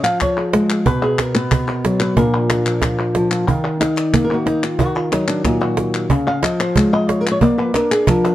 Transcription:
0.03 0.86 F3 medium
0.03 0.20 F5 medium
0.03 clap medium
0.20 0.70 C#5 medium
0.20 cajon bass loud
0.20 cajon slap soft
0.20 clap medium
0.37 0.70 G#4 soft
0.37 clap soft
0.53 0.84 G#3 medium
0.53 cajon slap loud
0.70 0.85 G#4 soft
0.70 clap medium
0.86 2.15 B2 medium
0.86 1.33 B4 loud
0.86 cajon bass loud
1.03 1.19 G#4 medium
1.19 1.52 A#4 loud
1.19 cajon slap loud
1.19 clap medium
1.35 2.15 B3 medium
1.35 1.84 B4 loud
1.35 clap medium
1.51 1.67 G#4 medium
1.51 cajon bass loud
1.51 clap medium
1.67 2.16 A#4 medium
1.84 2.15 F#3 medium
1.84 cajon slap loud
2.00 2.17 B4 loud
2.00 clap medium
2.17 3.46 A#2 medium
2.17 2.65 F3 medium
2.17 2.49 D4 soft
2.17 2.33 F4 medium
2.17 3.48 A#4 medium
2.17 cajon bass loud
2.34 3.30 F4 soft
2.50 3.47 D4 medium
2.50 cajon slap loud
2.50 clap medium
2.66 3.15 F3 medium
2.66 clap medium
2.82 cajon bass loud
2.82 cajon slap soft
2.82 clap loud
2.99 clap soft
3.15 3.46 F3 medium
3.15 cajon slap loud
3.31 3.46 F4 soft
3.31 clap medium
3.48 4.77 D#3 medium
3.48 3.80 D#4 soft
3.48 4.23 A#4 soft
3.48 3.80 F5 soft
3.48 cajon bass medium
3.48 clap soft
3.80 4.29 D#4 medium
3.80 3.96 F5 medium
3.80 cajon slap loud
3.80 clap medium
3.96 4.13 D5 loud
3.96 clap medium
4.13 4.77 A#3 medium
4.13 4.24 D#5 medium
4.13 cajon bass loud
4.13 clap medium
4.24 4.36 A#4 medium
4.30 4.45 D#4 soft
4.30 4.46 F#4 medium
4.30 clap soft
4.46 4.63 D#4 medium
4.46 cajon slap loud
4.63 4.79 F4 medium
4.63 clap medium
4.79 6.08 D#3 medium
4.79 4.95 F#4 medium
4.79 cajon bass medium
4.79 clap soft
4.95 5.12 F4 loud
4.95 cajon slap soft
5.12 6.09 F#3 medium
5.12 5.28 D#4 medium
5.12 cajon slap loud
5.12 clap medium
5.28 5.45 D4 medium
5.28 cajon slap soft
5.28 clap medium
5.45 6.09 A#2 medium
5.45 5.60 D#4 medium
5.45 cajon bass loud
5.45 cajon slap soft
5.45 clap medium
5.61 5.78 F#4 loud
5.61 clap medium
5.77 cajon slap loud
5.94 clap medium
6.10 6.43 C#3 medium
6.10 cajon bass loud
6.27 6.43 F5 loud
6.42 7.74 F3 medium
6.42 6.60 D#5 medium
6.42 cajon slap loud
6.42 clap medium
6.60 6.76 C5 medium
6.60 clap medium
6.76 7.40 G#3 medium
6.76 6.92 C#5 medium
6.76 cajon bass loud
6.76 clap medium
6.93 7.09 D#5 loud
6.93 clap medium
7.09 7.20 C#5 loud
7.09 cajon slap loud
7.21 7.31 C5 medium
7.27 7.61 F4 soft
7.27 clap medium
7.31 7.41 C#5 medium
7.41 8.35 A#3 medium
7.41 7.58 D5 loud
7.41 cajon bass loud
7.58 7.75 B4 loud
7.58 clap soft
7.74 8.35 D4 medium
7.74 7.91 A#4 medium
7.74 cajon slap loud
7.74 clap medium
7.91 8.08 G#4 medium
7.91 cajon slap soft
7.91 clap medium
8.07 8.35 F3 medium
8.07 8.24 A#4 medium
8.07 cajon bass loud
8.07 clap medium
8.24 8.35 B4 medium
8.24 cajon slap medium

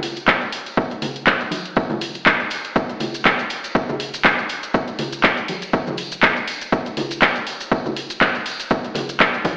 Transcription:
0.03 open hi-hat loud
0.03 tambourine medium
0.16 closed hi-hat medium
0.16 tambourine soft
0.28 kick loud
0.28 clap loud
0.28 tambourine soft
0.42 closed hi-hat soft
0.42 tambourine soft
0.52 open hi-hat loud
0.52 tambourine loud
0.66 closed hi-hat medium
0.66 tambourine soft
0.77 kick loud
0.77 tambourine soft
0.90 closed hi-hat soft
0.90 tambourine soft
1.02 open hi-hat loud
1.02 tambourine medium
1.02 low conga medium
1.16 closed hi-hat medium
1.16 tambourine soft
1.27 kick loud
1.27 clap loud
1.27 tambourine soft
1.40 closed hi-hat soft
1.40 tambourine soft
1.51 open hi-hat loud
1.51 tambourine medium
1.51 high conga medium
1.65 closed hi-hat medium
1.65 tambourine soft
1.76 kick loud
1.76 tambourine medium
1.90 closed hi-hat soft
1.90 tambourine soft
1.90 high conga medium
1.90 low conga loud
2.01 open hi-hat loud
2.01 tambourine medium
2.14 closed hi-hat medium
2.14 tambourine soft
2.26 kick loud
2.26 clap loud
2.26 tambourine soft
2.39 closed hi-hat soft
2.39 tambourine soft
2.50 open hi-hat loud
2.50 tambourine loud
2.65 closed hi-hat medium
2.65 tambourine soft
2.76 kick loud
2.76 tambourine soft
2.76 shaker medium
2.89 closed hi-hat medium
2.89 tambourine soft
2.89 shaker soft
3.00 open hi-hat loud
3.00 tambourine medium
3.00 low conga medium
3.14 closed hi-hat medium
3.14 tambourine soft
3.14 shaker medium
3.24 kick loud
3.24 clap loud
3.24 tambourine medium
3.24 shaker medium
3.39 closed hi-hat medium
3.39 tambourine soft
3.39 shaker soft
3.50 open hi-hat loud
3.50 tambourine medium
3.64 closed hi-hat medium
3.64 tambourine soft
3.64 shaker medium
3.75 kick loud
3.75 shaker medium
3.89 tambourine soft
3.89 low conga medium
3.89 shaker soft
4.00 open hi-hat loud
4.00 tambourine medium
4.13 closed hi-hat medium
4.13 tambourine soft
4.13 shaker medium
4.25 kick loud
4.25 clap loud
4.25 tambourine medium
4.25 shaker medium
4.39 closed hi-hat soft
4.39 tambourine soft
4.39 shaker soft
4.49 open hi-hat loud
4.49 tambourine medium
4.63 closed hi-hat medium
4.63 tambourine soft
4.63 shaker medium
4.74 kick loud
4.74 tambourine soft
4.74 shaker medium
4.87 closed hi-hat medium
4.87 tambourine soft
4.87 shaker soft
4.99 open hi-hat loud
4.99 tambourine medium
4.99 low conga medium
5.13 closed hi-hat medium
5.13 tambourine soft
5.13 shaker medium
5.23 kick loud
5.23 clap loud
5.23 tambourine soft
5.23 shaker medium
5.37 closed hi-hat medium
5.37 tambourine soft
5.37 shaker soft
5.48 open hi-hat loud
5.48 tambourine medium
5.48 high conga medium
5.62 closed hi-hat medium
5.62 tambourine soft
5.62 shaker medium
5.73 kick loud
5.73 tambourine medium
5.73 shaker medium
5.87 tambourine soft
5.87 high conga medium
5.87 low conga medium
5.87 shaker soft
5.97 open hi-hat loud
5.97 tambourine medium
6.11 closed hi-hat medium
6.11 tambourine soft
6.11 shaker medium
6.22 kick loud
6.22 clap loud
6.22 tambourine soft
6.22 shaker medium
6.36 closed hi-hat soft
6.36 tambourine soft
6.36 shaker soft
6.48 open hi-hat loud
6.48 tambourine loud
6.61 closed hi-hat medium
6.61 tambourine soft
6.61 shaker medium
6.72 kick loud
6.72 shaker medium
6.86 closed hi-hat medium
6.86 tambourine soft
6.86 shaker soft
6.97 open hi-hat loud
6.97 tambourine loud
6.97 low conga medium
7.11 closed hi-hat medium
7.11 tambourine soft
7.11 shaker medium
7.22 kick loud
7.22 clap loud
7.22 tambourine medium
7.22 shaker medium
7.36 closed hi-hat medium
7.36 tambourine soft
7.36 shaker soft
7.47 open hi-hat loud
7.47 tambourine medium
7.60 closed hi-hat medium
7.60 tambourine soft
7.60 shaker medium
7.71 kick loud
7.71 tambourine medium
7.71 shaker medium
7.86 tambourine soft
7.86 low conga medium
7.86 shaker soft
7.96 open hi-hat loud
7.96 tambourine medium
8.10 closed hi-hat medium
8.10 tambourine soft
8.10 shaker medium
8.21 kick loud
8.21 clap loud
8.21 tambourine medium
8.21 shaker medium
8.35 closed hi-hat soft
8.35 tambourine soft
8.35 shaker soft
8.46 open hi-hat loud
8.46 tambourine loud
8.60 closed hi-hat medium
8.60 tambourine soft
8.60 shaker medium
8.70 kick loud
8.70 tambourine soft
8.70 shaker medium
8.84 closed hi-hat medium
8.84 tambourine soft
8.84 shaker soft
8.95 open hi-hat loud
8.95 tambourine loud
8.95 high conga medium
8.95 low conga medium
9.09 closed hi-hat medium
9.09 tambourine soft
9.09 shaker medium
9.20 kick loud
9.20 clap loud
9.20 tambourine medium
9.20 shaker medium
9.34 closed hi-hat medium
9.34 tambourine soft
9.34 shaker soft
9.44 kick medium
9.44 open hi-hat loud
9.44 tambourine medium
9.44 high conga medium

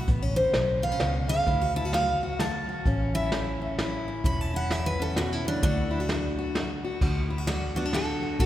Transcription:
0.08 0.45 A1 medium
0.08 0.51 A2 medium
0.08 0.22 B3 medium
0.08 kick loud
0.08 closed hi-hat medium
0.22 0.35 C#4 medium
0.36 0.82 C#4 medium
0.36 0.82 C5 medium
0.53 0.94 B1 medium
0.53 0.98 E3 medium
0.53 snare medium
0.53 closed hi-hat medium
0.82 0.92 B3 medium
0.82 1.28 F5 medium
0.92 1.47 C#4 medium
1.00 1.41 C#2 medium
1.00 1.28 B2 medium
1.00 snare medium
1.00 closed hi-hat medium
1.28 1.47 C#3 medium
1.28 1.74 F5 loud
1.46 2.58 D2 medium
1.46 1.90 D3 medium
1.46 1.61 E4 medium
1.46 kick loud
1.46 closed hi-hat medium
1.61 1.76 F#4 medium
1.76 1.85 E4 medium
1.76 1.94 A5 medium
1.85 2.22 F#4 medium
1.93 2.37 A3 medium
1.93 2.39 F5 medium
1.93 snare medium
1.93 closed hi-hat medium
2.23 2.40 F#4 medium
2.39 2.83 A3 medium
2.39 2.68 F#4 medium
2.39 3.12 A5 medium
2.39 snare medium
2.39 closed hi-hat medium
2.69 2.84 F#4 medium
2.86 3.96 A1 medium
2.86 3.29 A2 medium
2.86 3.61 C#4 medium
2.86 kick loud
2.86 closed hi-hat medium
3.14 3.79 E4 medium
3.14 3.93 E5 loud
3.32 3.75 E3 medium
3.32 snare medium
3.32 closed hi-hat medium
3.62 4.07 C#4 medium
3.78 4.22 E3 medium
3.78 4.53 E4 medium
3.78 snare medium
3.78 closed hi-hat medium
4.08 4.23 C#4 medium
4.24 5.35 E1 medium
4.24 4.68 A2 medium
4.24 4.98 C#4 medium
4.24 4.41 B5 medium
4.24 kick loud
4.24 closed hi-hat medium
4.41 4.56 A5 medium
4.54 5.64 E4 medium
4.54 4.72 F#5 medium
4.70 5.13 E3 medium
4.70 4.86 E5 medium
4.70 snare medium
4.70 closed hi-hat medium
4.86 5.01 B4 medium
4.99 5.61 C#4 medium
4.99 5.17 A4 medium
5.16 5.45 B2 medium
5.16 5.33 F#4 medium
5.16 snare medium
5.16 closed hi-hat medium
5.33 5.47 E4 loud
5.45 5.63 C#3 medium
5.45 5.62 D4 loud
5.63 6.73 D2 medium
5.63 6.06 D3 medium
5.63 6.07 A3 medium
5.63 6.08 D4 loud
5.63 7.00 D4 medium
5.63 5.90 F#4 medium
5.63 kick loud
5.63 closed hi-hat medium
5.91 6.00 E4 medium
6.00 6.37 F#4 medium
6.09 6.52 A3 medium
6.09 snare medium
6.09 closed hi-hat medium
6.39 6.55 F#4 medium
6.55 6.98 A3 medium
6.55 6.83 F#4 medium
6.55 snare medium
6.55 closed hi-hat medium
6.85 7.00 F#4 medium
7.01 8.12 D2 medium
7.01 7.44 D3 medium
7.01 7.30 F#4 medium
7.01 kick loud
7.01 crash medium
7.30 7.38 E4 medium
7.38 8.22 F#4 soft
7.47 7.91 A3 medium
7.47 7.74 D4 medium
7.47 7.75 F#4 medium
7.47 snare medium
7.47 ride medium
7.76 7.85 B3 medium
7.76 7.93 D4 medium
7.76 7.94 F#4 medium
7.85 8.40 D4 soft
7.93 8.37 A2 medium
7.93 8.38 F#4 medium
7.93 8.40 A4 medium
7.93 snare medium
7.93 ride medium
8.23 8.40 F#4 medium
8.39 8.45 A1 medium
8.39 8.45 D3 medium
8.39 8.45 F#4 medium
8.39 8.45 B4 loud
8.39 kick loud
8.39 ride medium

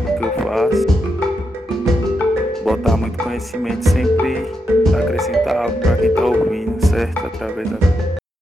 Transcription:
0.05 0.23 D5 medium
0.05 bombo rim soft
0.05 djembe tone medium
0.05 shekere soft
0.23 0.57 C5 loud
0.23 bombo rim medium
0.38 cowbell medium
0.38 djembe slap medium
0.38 high conga soft
0.55 0.72 A4 medium
0.55 bombo rim soft
0.55 shekere soft
0.71 1.05 G4 loud
0.71 cowbell medium
0.71 djembe tone medium
0.71 high conga medium
0.88 bombo low loud
0.88 low conga medium
0.88 djembe bass medium
0.88 shekere medium
1.04 1.21 F4 medium
1.04 djembe slap medium
1.19 1.66 G4 medium
1.19 bombo rim loud
1.19 cowbell medium
1.19 shekere soft
1.38 high conga soft
1.38 djembe tone medium
1.55 cowbell soft
1.69 1.84 F4 medium
1.69 bombo rim soft
1.69 djembe slap medium
1.69 high conga medium
1.69 shekere soft
1.85 2.03 F4 medium
1.85 bombo low loud
1.85 cowbell medium
1.85 djembe slap soft
1.85 low conga medium
1.85 djembe bass medium
1.85 shekere medium
2.03 2.19 G4 medium
2.03 bombo rim soft
2.03 djembe tone medium
2.03 shekere soft
2.19 2.37 A4 medium
2.19 bombo rim loud
2.36 2.83 C5 medium
2.36 cowbell medium
2.36 djembe slap medium
2.36 high conga soft
2.54 bombo rim soft
2.54 shekere soft
2.70 cowbell medium
2.70 high conga medium
2.70 djembe tone medium
2.87 bombo low loud
2.87 djembe bass medium
2.87 low conga medium
2.87 shekere medium
3.03 djembe slap medium
3.19 bombo rim loud
3.19 cowbell medium
3.19 shekere soft
3.37 high conga soft
3.37 djembe tone medium
3.54 cowbell medium
3.69 bombo rim soft
3.69 djembe slap medium
3.69 high conga medium
3.69 shekere soft
3.86 bombo low medium
3.86 cowbell medium
3.86 djembe slap soft
3.86 low conga medium
3.86 djembe bass medium
3.86 shekere medium
4.03 4.20 A4 medium
4.03 bombo rim soft
4.03 djembe tone medium
4.03 shekere soft
4.18 4.70 G4 medium
4.18 bombo rim loud
4.35 cowbell medium
4.35 djembe slap medium
4.35 high conga soft
4.53 bombo rim soft
4.53 shekere soft
4.68 4.95 A4 loud
4.68 cowbell medium
4.68 high conga medium
4.68 djembe tone medium
4.86 bombo low loud
4.86 low conga medium
4.86 djembe bass medium
4.86 shekere medium
4.98 5.17 C5 medium
4.98 5.02 D5 medium
5.02 djembe slap medium
5.18 5.35 C5 medium
5.18 bombo rim loud
5.18 cowbell medium
5.18 shekere soft
5.34 5.47 D5 loud
5.34 high conga soft
5.34 djembe tone medium
5.49 5.67 D5 loud
5.49 cowbell soft
5.64 5.81 C5 medium
5.64 djembe slap medium
5.64 high conga medium
5.64 shekere soft
5.69 bombo rim soft
5.82 6.00 C5 loud
5.82 bombo low loud
5.82 cowbell medium
5.82 high conga soft
5.82 low conga medium
5.82 djembe bass medium
5.82 shekere medium
5.98 6.15 A4 medium
5.98 djembe tone medium
5.98 shekere soft
6.16 6.23 G4 medium
6.16 bombo rim loud
6.16 shekere soft
6.32 7.28 A4 medium
6.32 cowbell soft
6.32 djembe slap medium
6.32 high conga soft
6.51 bombo rim soft
6.67 bombo rim soft
6.67 high conga medium
6.67 djembe tone medium
6.83 bombo low loud
6.83 low conga medium
6.83 djembe bass medium
6.83 shekere medium
7.00 djembe slap medium
7.16 bombo rim loud
7.16 cowbell medium
7.16 djembe slap soft
7.16 high conga soft
7.16 shekere soft
7.33 bombo rim soft
7.33 djembe tone medium
7.33 shekere soft
7.49 cowbell medium
7.65 djembe slap medium
7.65 high conga medium
7.65 shekere soft
7.81 bombo low medium
7.81 cowbell medium
7.81 djembe slap soft
7.81 low conga medium
7.81 djembe bass medium
7.81 shekere medium
7.99 8.16 C5 medium
7.99 bombo rim soft
7.99 djembe tone medium
7.99 shekere soft

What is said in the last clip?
no que eu faço. Botar muito conhecimento, sempre acrescentar algo para quem tá ouvindo, certo? Através das